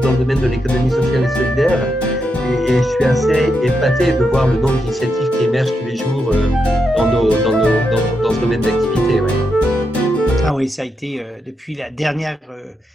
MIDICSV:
0, 0, Header, 1, 4, 480
1, 0, Start_track
1, 0, Key_signature, -1, "major"
1, 0, Tempo, 330579
1, 1480, Time_signature, 4, 2, 24, 8
1, 15237, End_track
2, 0, Start_track
2, 0, Title_t, "Clarinet"
2, 0, Program_c, 0, 71
2, 0, Note_on_c, 0, 70, 71
2, 315, Note_off_c, 0, 70, 0
2, 370, Note_on_c, 0, 67, 63
2, 797, Note_off_c, 0, 67, 0
2, 1299, Note_on_c, 0, 70, 86
2, 1779, Note_on_c, 0, 74, 88
2, 1801, Note_off_c, 0, 70, 0
2, 2256, Note_off_c, 0, 74, 0
2, 2269, Note_on_c, 0, 74, 77
2, 2468, Note_on_c, 0, 72, 90
2, 2490, Note_off_c, 0, 74, 0
2, 3219, Note_off_c, 0, 72, 0
2, 3228, Note_on_c, 0, 71, 93
2, 4607, Note_off_c, 0, 71, 0
2, 4670, Note_on_c, 0, 69, 74
2, 5149, Note_on_c, 0, 71, 73
2, 5170, Note_off_c, 0, 69, 0
2, 5344, Note_on_c, 0, 72, 81
2, 5366, Note_off_c, 0, 71, 0
2, 5617, Note_on_c, 0, 74, 79
2, 5639, Note_off_c, 0, 72, 0
2, 5816, Note_on_c, 0, 72, 74
2, 5837, Note_off_c, 0, 74, 0
2, 6097, Note_off_c, 0, 72, 0
2, 6105, Note_on_c, 0, 70, 78
2, 6551, Note_off_c, 0, 70, 0
2, 6589, Note_on_c, 0, 69, 62
2, 6764, Note_off_c, 0, 69, 0
2, 6788, Note_on_c, 0, 67, 69
2, 6915, Note_off_c, 0, 67, 0
2, 7065, Note_on_c, 0, 69, 78
2, 8639, Note_off_c, 0, 69, 0
2, 9485, Note_on_c, 0, 79, 85
2, 9677, Note_on_c, 0, 77, 79
2, 9699, Note_off_c, 0, 79, 0
2, 9968, Note_on_c, 0, 75, 91
2, 9989, Note_off_c, 0, 77, 0
2, 10157, Note_on_c, 0, 76, 87
2, 10179, Note_off_c, 0, 75, 0
2, 10436, Note_off_c, 0, 76, 0
2, 10455, Note_on_c, 0, 67, 70
2, 10632, Note_on_c, 0, 72, 86
2, 10654, Note_off_c, 0, 67, 0
2, 10936, Note_on_c, 0, 76, 104
2, 10958, Note_off_c, 0, 72, 0
2, 11126, Note_on_c, 0, 74, 88
2, 11148, Note_off_c, 0, 76, 0
2, 11389, Note_off_c, 0, 74, 0
2, 11397, Note_on_c, 0, 72, 87
2, 11584, Note_on_c, 0, 70, 72
2, 11606, Note_off_c, 0, 72, 0
2, 11867, Note_off_c, 0, 70, 0
2, 11873, Note_on_c, 0, 69, 88
2, 12057, Note_on_c, 0, 67, 75
2, 12078, Note_off_c, 0, 69, 0
2, 12216, Note_on_c, 0, 65, 67
2, 12238, Note_off_c, 0, 67, 0
2, 12385, Note_on_c, 0, 67, 72
2, 12407, Note_off_c, 0, 65, 0
2, 12547, Note_on_c, 0, 69, 82
2, 12568, Note_off_c, 0, 67, 0
2, 12835, Note_on_c, 0, 67, 85
2, 12857, Note_off_c, 0, 69, 0
2, 13028, Note_on_c, 0, 65, 76
2, 13050, Note_off_c, 0, 67, 0
2, 13306, Note_off_c, 0, 65, 0
2, 13342, Note_on_c, 0, 66, 80
2, 13530, Note_on_c, 0, 67, 77
2, 13551, Note_off_c, 0, 66, 0
2, 13795, Note_off_c, 0, 67, 0
2, 13812, Note_on_c, 0, 69, 97
2, 14003, Note_on_c, 0, 71, 95
2, 14025, Note_off_c, 0, 69, 0
2, 14271, Note_off_c, 0, 71, 0
2, 14301, Note_on_c, 0, 62, 42
2, 14486, Note_on_c, 0, 65, 75
2, 14508, Note_off_c, 0, 62, 0
2, 14751, Note_off_c, 0, 65, 0
2, 14767, Note_on_c, 0, 69, 91
2, 14960, Note_on_c, 0, 70, 82
2, 14982, Note_off_c, 0, 69, 0
2, 15226, Note_off_c, 0, 70, 0
2, 15237, End_track
3, 0, Start_track
3, 0, Title_t, "Steel-string acoustic guitar"
3, 0, Program_c, 1, 25
3, 34, Note_on_c, 1, 48, 67
3, 38, Note_on_c, 1, 53, 61
3, 40, Note_on_c, 1, 58, 67
3, 46, Note_on_c, 1, 65, 69
3, 48, Note_on_c, 1, 67, 80
3, 192, Note_off_c, 1, 48, 0
3, 194, Note_off_c, 1, 53, 0
3, 195, Note_off_c, 1, 58, 0
3, 198, Note_off_c, 1, 65, 0
3, 199, Note_off_c, 1, 67, 0
3, 520, Note_on_c, 1, 48, 50
3, 522, Note_on_c, 1, 53, 50
3, 524, Note_on_c, 1, 58, 59
3, 525, Note_on_c, 1, 65, 55
3, 527, Note_on_c, 1, 67, 55
3, 813, Note_off_c, 1, 48, 0
3, 814, Note_off_c, 1, 53, 0
3, 816, Note_off_c, 1, 58, 0
3, 816, Note_off_c, 1, 65, 0
3, 817, Note_off_c, 1, 67, 0
3, 992, Note_on_c, 1, 48, 77
3, 998, Note_on_c, 1, 53, 72
3, 1003, Note_on_c, 1, 58, 75
3, 1003, Note_on_c, 1, 65, 81
3, 1007, Note_on_c, 1, 67, 76
3, 1152, Note_off_c, 1, 48, 0
3, 1155, Note_off_c, 1, 53, 0
3, 1158, Note_off_c, 1, 58, 0
3, 1158, Note_off_c, 1, 65, 0
3, 1160, Note_off_c, 1, 67, 0
3, 1288, Note_on_c, 1, 67, 46
3, 1299, Note_on_c, 1, 65, 40
3, 1308, Note_on_c, 1, 58, 37
3, 1467, Note_off_c, 1, 58, 0
3, 1471, Note_off_c, 1, 67, 0
3, 1476, Note_on_c, 1, 48, 49
3, 1477, Note_off_c, 1, 65, 0
3, 1482, Note_on_c, 1, 55, 58
3, 1485, Note_on_c, 1, 58, 57
3, 1487, Note_on_c, 1, 64, 63
3, 1491, Note_on_c, 1, 67, 61
3, 1773, Note_off_c, 1, 48, 0
3, 1776, Note_off_c, 1, 55, 0
3, 1778, Note_off_c, 1, 58, 0
3, 1779, Note_off_c, 1, 64, 0
3, 1781, Note_off_c, 1, 67, 0
3, 1958, Note_on_c, 1, 48, 73
3, 1960, Note_on_c, 1, 55, 68
3, 1962, Note_on_c, 1, 58, 64
3, 1968, Note_on_c, 1, 64, 68
3, 1970, Note_on_c, 1, 67, 75
3, 2117, Note_off_c, 1, 48, 0
3, 2118, Note_off_c, 1, 55, 0
3, 2119, Note_off_c, 1, 58, 0
3, 2122, Note_off_c, 1, 64, 0
3, 2123, Note_off_c, 1, 67, 0
3, 2443, Note_on_c, 1, 48, 58
3, 2445, Note_on_c, 1, 55, 55
3, 2447, Note_on_c, 1, 58, 58
3, 2449, Note_on_c, 1, 64, 53
3, 2454, Note_on_c, 1, 67, 56
3, 2738, Note_off_c, 1, 48, 0
3, 2739, Note_off_c, 1, 55, 0
3, 2740, Note_off_c, 1, 58, 0
3, 2741, Note_off_c, 1, 64, 0
3, 2744, Note_off_c, 1, 67, 0
3, 2922, Note_on_c, 1, 48, 68
3, 2925, Note_on_c, 1, 58, 71
3, 2927, Note_on_c, 1, 55, 80
3, 2930, Note_on_c, 1, 67, 77
3, 2931, Note_on_c, 1, 64, 81
3, 3080, Note_off_c, 1, 48, 0
3, 3082, Note_off_c, 1, 58, 0
3, 3083, Note_off_c, 1, 55, 0
3, 3084, Note_off_c, 1, 67, 0
3, 3085, Note_off_c, 1, 64, 0
3, 3208, Note_on_c, 1, 67, 47
3, 3224, Note_on_c, 1, 64, 47
3, 3231, Note_on_c, 1, 58, 41
3, 3394, Note_off_c, 1, 67, 0
3, 3400, Note_off_c, 1, 58, 0
3, 3401, Note_on_c, 1, 50, 54
3, 3402, Note_off_c, 1, 64, 0
3, 3405, Note_on_c, 1, 53, 56
3, 3406, Note_on_c, 1, 59, 59
3, 3412, Note_on_c, 1, 62, 58
3, 3414, Note_on_c, 1, 67, 62
3, 3698, Note_off_c, 1, 50, 0
3, 3700, Note_off_c, 1, 53, 0
3, 3701, Note_off_c, 1, 59, 0
3, 3704, Note_off_c, 1, 62, 0
3, 3705, Note_off_c, 1, 67, 0
3, 3881, Note_on_c, 1, 53, 65
3, 3883, Note_on_c, 1, 50, 68
3, 3887, Note_on_c, 1, 59, 67
3, 3890, Note_on_c, 1, 62, 72
3, 3896, Note_on_c, 1, 67, 77
3, 4041, Note_off_c, 1, 53, 0
3, 4043, Note_off_c, 1, 50, 0
3, 4044, Note_off_c, 1, 59, 0
3, 4046, Note_off_c, 1, 62, 0
3, 4049, Note_off_c, 1, 67, 0
3, 4368, Note_on_c, 1, 50, 56
3, 4368, Note_on_c, 1, 53, 65
3, 4371, Note_on_c, 1, 59, 56
3, 4375, Note_on_c, 1, 62, 55
3, 4376, Note_on_c, 1, 67, 60
3, 4663, Note_off_c, 1, 50, 0
3, 4663, Note_off_c, 1, 53, 0
3, 4665, Note_off_c, 1, 59, 0
3, 4667, Note_off_c, 1, 62, 0
3, 4667, Note_off_c, 1, 67, 0
3, 4842, Note_on_c, 1, 50, 68
3, 4847, Note_on_c, 1, 53, 80
3, 4849, Note_on_c, 1, 59, 72
3, 4853, Note_on_c, 1, 67, 82
3, 4855, Note_on_c, 1, 62, 73
3, 5003, Note_off_c, 1, 50, 0
3, 5005, Note_off_c, 1, 53, 0
3, 5007, Note_off_c, 1, 59, 0
3, 5009, Note_off_c, 1, 67, 0
3, 5010, Note_off_c, 1, 62, 0
3, 5136, Note_on_c, 1, 67, 49
3, 5144, Note_on_c, 1, 62, 44
3, 5153, Note_on_c, 1, 59, 38
3, 5321, Note_off_c, 1, 67, 0
3, 5325, Note_off_c, 1, 62, 0
3, 5329, Note_off_c, 1, 59, 0
3, 5331, Note_on_c, 1, 48, 61
3, 5332, Note_on_c, 1, 53, 59
3, 5335, Note_on_c, 1, 65, 60
3, 5339, Note_on_c, 1, 58, 52
3, 5339, Note_on_c, 1, 67, 62
3, 5626, Note_off_c, 1, 48, 0
3, 5627, Note_off_c, 1, 53, 0
3, 5628, Note_off_c, 1, 65, 0
3, 5630, Note_off_c, 1, 58, 0
3, 5630, Note_off_c, 1, 67, 0
3, 5807, Note_on_c, 1, 48, 65
3, 5813, Note_on_c, 1, 53, 68
3, 5813, Note_on_c, 1, 58, 77
3, 5816, Note_on_c, 1, 65, 70
3, 5823, Note_on_c, 1, 67, 70
3, 5967, Note_off_c, 1, 48, 0
3, 5970, Note_off_c, 1, 53, 0
3, 5970, Note_off_c, 1, 58, 0
3, 5971, Note_off_c, 1, 65, 0
3, 5975, Note_off_c, 1, 67, 0
3, 6294, Note_on_c, 1, 48, 56
3, 6295, Note_on_c, 1, 53, 58
3, 6298, Note_on_c, 1, 58, 65
3, 6301, Note_on_c, 1, 67, 57
3, 6304, Note_on_c, 1, 65, 62
3, 6588, Note_off_c, 1, 48, 0
3, 6589, Note_off_c, 1, 53, 0
3, 6591, Note_off_c, 1, 58, 0
3, 6592, Note_off_c, 1, 67, 0
3, 6594, Note_off_c, 1, 65, 0
3, 6779, Note_on_c, 1, 48, 77
3, 6783, Note_on_c, 1, 53, 75
3, 6784, Note_on_c, 1, 58, 76
3, 6785, Note_on_c, 1, 65, 77
3, 6794, Note_on_c, 1, 67, 87
3, 6934, Note_off_c, 1, 48, 0
3, 6936, Note_off_c, 1, 53, 0
3, 6936, Note_off_c, 1, 58, 0
3, 6937, Note_off_c, 1, 65, 0
3, 6942, Note_off_c, 1, 67, 0
3, 7066, Note_on_c, 1, 67, 50
3, 7076, Note_on_c, 1, 65, 46
3, 7087, Note_on_c, 1, 58, 43
3, 7248, Note_off_c, 1, 67, 0
3, 7250, Note_off_c, 1, 58, 0
3, 7253, Note_off_c, 1, 65, 0
3, 7254, Note_on_c, 1, 53, 55
3, 7255, Note_on_c, 1, 60, 57
3, 7260, Note_on_c, 1, 64, 58
3, 7261, Note_on_c, 1, 69, 60
3, 7550, Note_off_c, 1, 53, 0
3, 7550, Note_off_c, 1, 60, 0
3, 7553, Note_off_c, 1, 64, 0
3, 7553, Note_off_c, 1, 69, 0
3, 7729, Note_on_c, 1, 53, 64
3, 7734, Note_on_c, 1, 64, 63
3, 7736, Note_on_c, 1, 60, 65
3, 7742, Note_on_c, 1, 69, 74
3, 7890, Note_off_c, 1, 53, 0
3, 7893, Note_off_c, 1, 60, 0
3, 7893, Note_off_c, 1, 64, 0
3, 7896, Note_off_c, 1, 69, 0
3, 8208, Note_on_c, 1, 53, 52
3, 8216, Note_on_c, 1, 60, 51
3, 8216, Note_on_c, 1, 64, 62
3, 8219, Note_on_c, 1, 69, 59
3, 8507, Note_off_c, 1, 53, 0
3, 8511, Note_off_c, 1, 60, 0
3, 8511, Note_off_c, 1, 64, 0
3, 8513, Note_off_c, 1, 69, 0
3, 8690, Note_on_c, 1, 53, 70
3, 8697, Note_on_c, 1, 60, 77
3, 8700, Note_on_c, 1, 64, 75
3, 8703, Note_on_c, 1, 69, 82
3, 8851, Note_off_c, 1, 53, 0
3, 8854, Note_off_c, 1, 60, 0
3, 8856, Note_off_c, 1, 64, 0
3, 8857, Note_off_c, 1, 69, 0
3, 8973, Note_on_c, 1, 69, 42
3, 8987, Note_on_c, 1, 64, 44
3, 8991, Note_on_c, 1, 60, 42
3, 9162, Note_off_c, 1, 69, 0
3, 9166, Note_off_c, 1, 64, 0
3, 9168, Note_off_c, 1, 60, 0
3, 9176, Note_on_c, 1, 53, 63
3, 9183, Note_on_c, 1, 64, 68
3, 9185, Note_on_c, 1, 60, 64
3, 9190, Note_on_c, 1, 69, 66
3, 9471, Note_off_c, 1, 53, 0
3, 9475, Note_off_c, 1, 64, 0
3, 9476, Note_off_c, 1, 60, 0
3, 9478, Note_off_c, 1, 69, 0
3, 9653, Note_on_c, 1, 53, 70
3, 9659, Note_on_c, 1, 60, 82
3, 9663, Note_on_c, 1, 64, 79
3, 9663, Note_on_c, 1, 69, 76
3, 9812, Note_off_c, 1, 53, 0
3, 9815, Note_off_c, 1, 60, 0
3, 9817, Note_off_c, 1, 64, 0
3, 9817, Note_off_c, 1, 69, 0
3, 10123, Note_on_c, 1, 53, 61
3, 10129, Note_on_c, 1, 60, 57
3, 10132, Note_on_c, 1, 64, 62
3, 10137, Note_on_c, 1, 69, 67
3, 10424, Note_off_c, 1, 53, 0
3, 10427, Note_off_c, 1, 60, 0
3, 10428, Note_off_c, 1, 64, 0
3, 10431, Note_off_c, 1, 69, 0
3, 10614, Note_on_c, 1, 53, 84
3, 10618, Note_on_c, 1, 60, 97
3, 10618, Note_on_c, 1, 64, 92
3, 10625, Note_on_c, 1, 69, 90
3, 10772, Note_off_c, 1, 53, 0
3, 10774, Note_off_c, 1, 60, 0
3, 10774, Note_off_c, 1, 64, 0
3, 10777, Note_off_c, 1, 69, 0
3, 10900, Note_on_c, 1, 69, 56
3, 10914, Note_on_c, 1, 64, 54
3, 10922, Note_on_c, 1, 60, 47
3, 11085, Note_off_c, 1, 69, 0
3, 11091, Note_off_c, 1, 64, 0
3, 11091, Note_on_c, 1, 50, 63
3, 11093, Note_on_c, 1, 53, 63
3, 11094, Note_off_c, 1, 60, 0
3, 11100, Note_on_c, 1, 58, 69
3, 11101, Note_on_c, 1, 69, 76
3, 11104, Note_on_c, 1, 62, 75
3, 11387, Note_off_c, 1, 50, 0
3, 11387, Note_off_c, 1, 53, 0
3, 11391, Note_off_c, 1, 58, 0
3, 11392, Note_off_c, 1, 69, 0
3, 11393, Note_off_c, 1, 62, 0
3, 11562, Note_on_c, 1, 50, 79
3, 11568, Note_on_c, 1, 58, 90
3, 11570, Note_on_c, 1, 53, 76
3, 11574, Note_on_c, 1, 62, 83
3, 11581, Note_on_c, 1, 69, 89
3, 11724, Note_off_c, 1, 50, 0
3, 11727, Note_off_c, 1, 58, 0
3, 11728, Note_off_c, 1, 53, 0
3, 11730, Note_off_c, 1, 62, 0
3, 11734, Note_off_c, 1, 69, 0
3, 12050, Note_on_c, 1, 50, 64
3, 12050, Note_on_c, 1, 53, 60
3, 12052, Note_on_c, 1, 58, 67
3, 12056, Note_on_c, 1, 62, 74
3, 12058, Note_on_c, 1, 69, 70
3, 12344, Note_off_c, 1, 50, 0
3, 12344, Note_off_c, 1, 53, 0
3, 12345, Note_off_c, 1, 58, 0
3, 12347, Note_off_c, 1, 62, 0
3, 12348, Note_off_c, 1, 69, 0
3, 12534, Note_on_c, 1, 50, 95
3, 12536, Note_on_c, 1, 53, 90
3, 12537, Note_on_c, 1, 58, 88
3, 12537, Note_on_c, 1, 62, 105
3, 12544, Note_on_c, 1, 69, 97
3, 12688, Note_off_c, 1, 50, 0
3, 12689, Note_off_c, 1, 53, 0
3, 12690, Note_off_c, 1, 58, 0
3, 12690, Note_off_c, 1, 62, 0
3, 12693, Note_off_c, 1, 69, 0
3, 12816, Note_on_c, 1, 69, 55
3, 12829, Note_on_c, 1, 62, 54
3, 12839, Note_on_c, 1, 58, 46
3, 12999, Note_off_c, 1, 62, 0
3, 12999, Note_off_c, 1, 69, 0
3, 13003, Note_on_c, 1, 50, 63
3, 13008, Note_off_c, 1, 58, 0
3, 13009, Note_on_c, 1, 53, 75
3, 13014, Note_on_c, 1, 59, 78
3, 13016, Note_on_c, 1, 62, 73
3, 13016, Note_on_c, 1, 67, 67
3, 13298, Note_off_c, 1, 50, 0
3, 13301, Note_off_c, 1, 53, 0
3, 13304, Note_off_c, 1, 59, 0
3, 13305, Note_off_c, 1, 62, 0
3, 13305, Note_off_c, 1, 67, 0
3, 13484, Note_on_c, 1, 53, 83
3, 13488, Note_on_c, 1, 50, 81
3, 13490, Note_on_c, 1, 59, 91
3, 13495, Note_on_c, 1, 62, 89
3, 13496, Note_on_c, 1, 67, 85
3, 13641, Note_off_c, 1, 53, 0
3, 13643, Note_off_c, 1, 50, 0
3, 13644, Note_off_c, 1, 59, 0
3, 13646, Note_off_c, 1, 62, 0
3, 13647, Note_off_c, 1, 67, 0
3, 13965, Note_on_c, 1, 50, 62
3, 13970, Note_on_c, 1, 59, 72
3, 13971, Note_on_c, 1, 53, 66
3, 13974, Note_on_c, 1, 62, 70
3, 13978, Note_on_c, 1, 67, 71
3, 14257, Note_off_c, 1, 50, 0
3, 14259, Note_off_c, 1, 53, 0
3, 14259, Note_off_c, 1, 59, 0
3, 14261, Note_off_c, 1, 62, 0
3, 14263, Note_off_c, 1, 67, 0
3, 14442, Note_on_c, 1, 50, 85
3, 14442, Note_on_c, 1, 59, 87
3, 14445, Note_on_c, 1, 53, 94
3, 14451, Note_on_c, 1, 62, 102
3, 14452, Note_on_c, 1, 67, 90
3, 14597, Note_off_c, 1, 50, 0
3, 14597, Note_off_c, 1, 59, 0
3, 14599, Note_off_c, 1, 53, 0
3, 14601, Note_off_c, 1, 62, 0
3, 14602, Note_off_c, 1, 67, 0
3, 14728, Note_on_c, 1, 67, 53
3, 14741, Note_on_c, 1, 62, 51
3, 14751, Note_on_c, 1, 59, 45
3, 14909, Note_off_c, 1, 67, 0
3, 14916, Note_off_c, 1, 62, 0
3, 14921, Note_off_c, 1, 59, 0
3, 14929, Note_on_c, 1, 48, 73
3, 14929, Note_on_c, 1, 55, 63
3, 14930, Note_on_c, 1, 60, 70
3, 14940, Note_on_c, 1, 67, 73
3, 14941, Note_on_c, 1, 64, 69
3, 15215, Note_off_c, 1, 48, 0
3, 15215, Note_off_c, 1, 55, 0
3, 15216, Note_off_c, 1, 60, 0
3, 15221, Note_off_c, 1, 67, 0
3, 15222, Note_off_c, 1, 64, 0
3, 15237, End_track
4, 0, Start_track
4, 0, Title_t, "Upright bass"
4, 0, Program_c, 2, 32
4, 0, Note_on_c, 2, 36, 66
4, 317, Note_off_c, 2, 36, 0
4, 507, Note_on_c, 2, 31, 65
4, 1282, Note_off_c, 2, 31, 0
4, 1471, Note_on_c, 2, 36, 66
4, 2245, Note_off_c, 2, 36, 0
4, 2440, Note_on_c, 2, 31, 61
4, 3211, Note_off_c, 2, 31, 0
4, 3397, Note_on_c, 2, 31, 70
4, 4170, Note_off_c, 2, 31, 0
4, 4358, Note_on_c, 2, 38, 65
4, 5132, Note_off_c, 2, 38, 0
4, 5329, Note_on_c, 2, 36, 70
4, 6099, Note_off_c, 2, 36, 0
4, 6271, Note_on_c, 2, 31, 60
4, 7049, Note_off_c, 2, 31, 0
4, 9162, Note_on_c, 2, 29, 80
4, 9935, Note_off_c, 2, 29, 0
4, 10119, Note_on_c, 2, 31, 62
4, 10534, Note_off_c, 2, 31, 0
4, 10598, Note_on_c, 2, 33, 75
4, 11013, Note_off_c, 2, 33, 0
4, 11075, Note_on_c, 2, 34, 79
4, 11849, Note_off_c, 2, 34, 0
4, 12035, Note_on_c, 2, 29, 66
4, 12806, Note_off_c, 2, 29, 0
4, 12998, Note_on_c, 2, 31, 86
4, 13766, Note_off_c, 2, 31, 0
4, 13957, Note_on_c, 2, 38, 74
4, 14723, Note_off_c, 2, 38, 0
4, 14904, Note_on_c, 2, 36, 81
4, 15237, Note_off_c, 2, 36, 0
4, 15237, End_track
0, 0, End_of_file